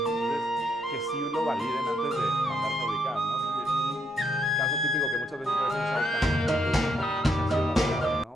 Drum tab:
SD |--------|--------|--------|--o---o-|
FT |--------|--------|--------|oo--oo--|
BD |--------|--------|--------|o-o-o-o-|